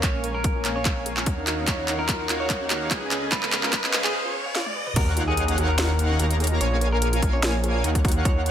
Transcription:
Already playing: string section G#3 A#3 C#4, riser
0.03 detuned saw bass A#1, supersaw synth A#3 A#4 C#5 F5 G#5, clean electric guitar C#5, kick, clap, closed hi-hat
0.14 synth arpeggio sound C#4
0.24 synth arpeggio sound A#4, closed hi-hat
0.35 clean electric guitar A#4
0.44 synth arpeggio sound G#4, kick, closed hi-hat
0.55 synth arpeggio sound F4
0.65 detuned saw bass A#1, supersaw synth A#3 A#4 C#5 F5 G#5, clap, closed hi-hat
0.76 synth arpeggio sound C#4, clean electric guitar C#5
0.85 synth arpeggio sound A#4, kick, clap, closed hi-hat
1.06 synth arpeggio sound G#4, closed hi-hat
1.17 synth arpeggio sound F4, clap
1.26 detuned saw bass D#2, supersaw synth D#4 A#4 C#5 F5 F#5, kick, closed hi-hat
1.37 synth arpeggio sound C#4
1.47 string section D#3 F#4, synth arpeggio sound F#4, clap, closed hi-hat
1.67 detuned saw bass D#2, supersaw synth D#4 A#4 C#5 F5 F#5, synth arpeggio sound F4, clean electric guitar C#5, kick, clap, closed hi-hat
1.78 synth arpeggio sound D#4
1.88 clap, closed hi-hat
1.99 synth arpeggio sound C#4, clean electric guitar A#4
2.09 synth arpeggio sound F#4, kick, clap, closed hi-hat
2.29 detuned saw bass D#2, supersaw synth D#4 A#4 C#5 F5 F#5, synth arpeggio sound F4, clap, closed hi-hat
2.40 synth arpeggio sound D#4, clean electric guitar C#5
2.50 kick, clap, closed hi-hat
2.61 synth arpeggio sound C#4
2.70 synth arpeggio sound F#4, clap, closed hi-hat
2.91 detuned saw bass C#2, supersaw synth C#4 G#4 B4 D#5 G#5, synth arpeggio sound F4, kick, clap, closed hi-hat
3.02 synth arpeggio sound D#4
3.11 string section C#3 G#3 B3, clap, closed hi-hat
3.22 synth arpeggio sound C#4
3.32 detuned saw bass C#2, supersaw synth C#4 G#4 B4 D#5 F5, clean electric guitar B4, synth arpeggio sound B4, kick, clap, closed hi-hat
3.43 clap
3.52 synth arpeggio sound G#4, clap, closed hi-hat
3.63 synth arpeggio sound F4, clean electric guitar A#4, clap
3.73 kick, clap, closed hi-hat
3.84 synth arpeggio sound C#4, clap
3.93 detuned saw bass C#2, supersaw synth C#4 G#4 B4 D#5 F5, synth arpeggio sound B4, clap, closed hi-hat
4.04 clean electric guitar G#4, clap
4.14 synth arpeggio sound G#4
4.25 synth arpeggio sound F4
4.46 synth arpeggio sound F5
4.55 synth arpeggio sound F5, snare
4.66 high tom
4.76 synth arpeggio sound B4
4.87 synth arpeggio sound B4, mid tom
4.96 detuned saw bass D#2, supersaw synth D#4 A#4 C#5 F5 F#5, synth arpeggio sound F#4, clean electric guitar A#4, digital synth lead F#5, kick, closed hi-hat, crash, sub drop
5.17 synth arpeggio sound F4, closed hi-hat
5.28 synth arpeggio sound D#4, clean electric guitar G#4
5.37 closed hi-hat
5.48 synth arpeggio sound C#4, closed hi-hat
5.58 detuned saw bass D#2, supersaw synth D#4 A#4 C#5 F5 F#5, synth arpeggio sound F#4, digital synth lead F#5, closed hi-hat
5.69 clean electric guitar A#4
5.78 synth arpeggio sound F4, snare, closed hi-hat
5.90 synth arpeggio sound D#4
5.99 closed hi-hat
6.10 synth arpeggio sound C#4
6.19 detuned saw bass D#2, supersaw synth A#3 A#4 C#5 F5 A#5, synth arpeggio sound F#4, digital synth lead A#5, closed hi-hat
6.31 closed hi-hat
6.40 synth arpeggio sound G#4, closed hi-hat
6.44 closed hi-hat
6.47 closed hi-hat
6.51 synth arpeggio sound F4
6.61 detuned saw bass A#1, supersaw synth A#3 A#4 C#5 F5 G#5, clean electric guitar C#5, digital synth lead G#5, closed hi-hat
6.72 synth arpeggio sound C#4
6.81 synth arpeggio sound A#4, closed hi-hat
6.92 clean electric guitar A#4
7.02 synth arpeggio sound G#4, closed hi-hat
7.13 synth arpeggio sound F4, closed hi-hat
7.22 detuned saw bass A#1, supersaw synth A#3 A#4 C#5 F5 G#5, digital synth lead G#5, kick, closed hi-hat
7.33 synth arpeggio sound C#4, clean electric guitar C#5
7.43 synth arpeggio sound A#4, snare, closed hi-hat
7.64 synth arpeggio sound G#4, closed hi-hat
7.75 synth arpeggio sound F4
7.84 detuned saw bass D#2, supersaw synth D#4 A#4 C#5 F5 F#5, digital synth lead F#5, closed hi-hat
7.95 synth arpeggio sound C#4, kick, closed hi-hat
8.05 synth arpeggio sound F#4, kick, closed hi-hat
8.08 closed hi-hat
8.12 closed hi-hat
8.25 detuned saw bass D#2, supersaw synth D#4 A#4 C#5 F5 F#5, synth arpeggio sound F4, clean electric guitar C#5, digital synth lead F#5, kick, closed hi-hat
8.36 synth arpeggio sound D#4
8.46 closed hi-hat

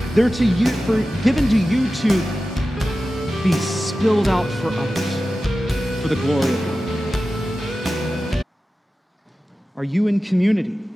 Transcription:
Already playing: picked electric bass E1, overdriven electric guitar E2 B2, tonewheel organ F#4 G4 B4 D5
0.39 picked electric bass B1, overdriven electric guitar E2 B2
0.65 picked electric bass B1, overdriven electric guitar E2 C#3, snare, open hi-hat
1.13 picked electric bass G1, overdriven electric guitar E2 C#3
1.38 picked electric bass D2, overdriven electric guitar E2 C#3, kick, open hi-hat
1.84 overdriven electric guitar E2 C#3
2.08 picked electric bass G1, overdriven electric guitar E2 B2, snare, open hi-hat
2.56 picked electric bass D2, overdriven electric guitar E2 B2, kick
2.77 overdriven electric guitar C3 G3, tonewheel organ B3 D4 E4, electric slide guitar G#4, open hi-hat
2.81 picked electric bass C2, tonewheel organ G4, kick
2.86 electric slide guitar A4
3.27 picked electric bass E2, overdriven electric guitar C3 G3
3.33 electric slide guitar G4
3.52 picked electric bass G2, overdriven electric guitar C3 A3, snare, open hi-hat
3.99 picked electric bass G2, overdriven electric guitar C3 A3
4.24 picked electric bass A2, overdriven electric guitar C3 A3, kick, open hi-hat
4.28 electric slide guitar B4
4.70 picked electric bass A2, overdriven electric guitar C3 A3
4.95 picked electric bass G2, overdriven electric guitar C3 G3, snare, open hi-hat
5.43 picked electric bass C2, overdriven electric guitar C3 G3, electric slide guitar A#4, kick
5.68 picked electric bass B1, overdriven electric guitar B2 F#3, tonewheel organ D#4 F#4 A5, electric slide guitar B4, kick, open hi-hat
5.72 tonewheel organ C4
6.15 picked electric bass F#2, overdriven electric guitar B2 F#3, electric slide guitar A4
6.39 picked electric bass F#2, overdriven electric guitar B2 G#3, snare, open hi-hat
6.87 picked electric bass D#2, overdriven electric guitar B2 G#3
7.11 picked electric bass A1, overdriven electric guitar B2 G#3, electric slide guitar A4, kick, open hi-hat
7.58 overdriven electric guitar B2 G#3
7.62 electric slide guitar B4
7.83 picked electric bass D#2, overdriven electric guitar B2 F#3, snare, open hi-hat
8.30 picked electric bass D#2, overdriven electric guitar B2 F#3, electric slide guitar D5, kick

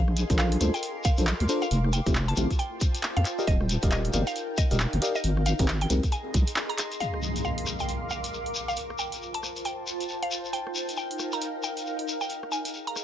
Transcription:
Already playing: wobble bass A#1, ambient pad A#4 G#5 C6, synth pluck F5
0.08 ambient pad F5, cross-stick
0.17 closed hi-hat, shekere
0.30 wobble bass A#1, fm electric piano D4 F4 A4 A#4 C5, kick, closed hi-hat, shekere
0.37 synth pluck F5, ambient pad D6, clap, shekere
0.52 closed hi-hat
0.61 wobble bass D2, fm electric piano D4 F4 A4 A#4 C5, cross-stick, closed hi-hat, shekere
0.74 synth pluck G5, closed hi-hat, shekere
0.83 closed hi-hat, shekere
1.04 synth pluck F5, kick, closed hi-hat, shekere
1.17 wobble bass A#1, fm electric piano D4 F4 A4 A#4 C5, closed hi-hat, shekere
1.27 clap, shekere
1.40 wobble bass D2, closed hi-hat
1.49 fm electric piano D4 F4 A4 A#4 C5, closed hi-hat, shekere
1.62 synth pluck F5, shekere
1.71 wobble bass F1, ambient pad F4, closed hi-hat, shekere
1.81 ambient pad C5 G5, cross-stick
1.93 synth pluck G5, closed hi-hat, shekere
2.06 wobble bass F1, fm electric piano A3 C4 E4 F4 G4, kick, closed hi-hat, shekere
2.15 clap, shekere
2.28 synth pluck A5, ambient pad A5, closed hi-hat
2.36 wobble bass A1, fm electric piano A3 C4 E4 F4 G4, closed hi-hat, shekere
2.50 kick, closed hi-hat, shekere
2.59 synth pluck G5, closed hi-hat, shekere
2.81 kick, closed hi-hat, shekere
2.95 closed hi-hat, shekere
3.03 clap, shekere
3.17 wobble bass F2, synth pluck F5, closed hi-hat
3.25 ambient pad D#4, clap, closed hi-hat, shekere
3.39 fm electric piano G4 A#4 D5 D#5 F5, shekere
3.47 wobble bass D#1, ambient pad A#4, synth pluck D#5, kick, closed hi-hat, shekere
3.61 cross-stick
3.68 ambient pad F5, closed hi-hat, shekere
3.82 wobble bass D#1, fm electric piano G4 A#4 D5 D#5 F5, kick, closed hi-hat, shekere
3.92 synth pluck D#5, clap, shekere
4.05 closed hi-hat
4.13 wobble bass G1, fm electric piano G4 A#4 D5 D#5 F5, cross-stick, closed hi-hat, shekere
4.27 synth pluck F5, closed hi-hat, shekere
4.36 closed hi-hat, shekere
4.58 synth pluck D#5, kick, closed hi-hat, shekere
4.71 wobble bass D#1, fm electric piano G4 A#4 D5 D#5 F5, closed hi-hat, shekere
4.79 clap, shekere
4.93 wobble bass G1, closed hi-hat
5.02 fm electric piano G4 A#4 D5 D#5 F5, closed hi-hat, shekere
5.15 synth pluck D#5, shekere
5.24 wobble bass G#1, ambient pad G#4, closed hi-hat, shekere
5.31 ambient pad D#5
5.37 cross-stick
5.45 synth pluck F5, ambient pad A#5, closed hi-hat, shekere
5.59 wobble bass G#1, fm electric piano C4 D#4 G4 G#4 A#4, kick, closed hi-hat, shekere
5.68 clap, shekere
5.74 ambient pad C6
5.81 synth pluck G5, closed hi-hat
5.90 wobble bass C2, fm electric piano C4 D#4 G4 G#4 A#4, closed hi-hat, shekere
6.03 kick, closed hi-hat, shekere
6.12 synth pluck G#5, closed hi-hat, shekere
6.34 wobble bass C2, kick, closed hi-hat, shekere
6.47 closed hi-hat, shekere
6.56 clap, shekere
6.69 synth pluck A#5, closed hi-hat
6.78 clap, closed hi-hat, shekere
6.91 closed hi-hat, shekere
7.00 ambient pad A#4, synth pluck F5, closed hi-hat, impact, shekere
7.05 ambient pad F5
7.14 cross-stick
7.22 shekere
7.31 ambient pad D6
7.36 closed hi-hat, shekere
7.44 synth pluck F5, shekere
7.58 closed hi-hat
7.66 cross-stick, shekere
7.79 synth pluck G5, closed hi-hat, shekere
7.89 closed hi-hat, shekere
8.10 synth pluck F5, shekere
8.24 closed hi-hat, shekere
8.34 shekere
8.46 closed hi-hat
8.55 shekere
8.68 synth pluck F5, shekere
8.76 ambient pad F4, closed hi-hat, shekere
8.90 ambient pad C5, cross-stick
8.98 synth pluck G5, shekere
9.10 ambient pad A5, closed hi-hat, shekere
9.22 ambient pad G5, shekere
9.34 synth pluck A5, closed hi-hat
9.43 cross-stick, shekere
9.56 closed hi-hat, shekere
9.65 synth pluck G5, closed hi-hat, shekere
9.87 shekere
10.00 closed hi-hat, shekere
10.09 shekere
10.23 synth pluck F5, closed hi-hat
10.31 ambient pad D#4, shekere
10.44 ambient pad F5, shekere
10.52 ambient pad A#4, synth pluck G5, closed hi-hat, shekere
10.67 cross-stick
10.75 shekere
10.89 closed hi-hat, shekere
10.96 synth pluck G5, shekere
11.11 closed hi-hat
11.19 cross-stick, shekere
11.32 synth pluck A#5, closed hi-hat, shekere
11.41 closed hi-hat, shekere
11.63 synth pluck G5, shekere
11.77 closed hi-hat, shekere
11.86 shekere
11.99 closed hi-hat
12.08 shekere
12.21 synth pluck G5, shekere
12.29 ambient pad G#4, closed hi-hat, shekere
12.43 cross-stick
12.52 synth pluck G#5, ambient pad A#5, shekere
12.56 ambient pad D#5
12.65 closed hi-hat, shekere
12.74 shekere
12.82 ambient pad C6
12.87 synth pluck A#5, closed hi-hat
12.96 cross-stick, shekere

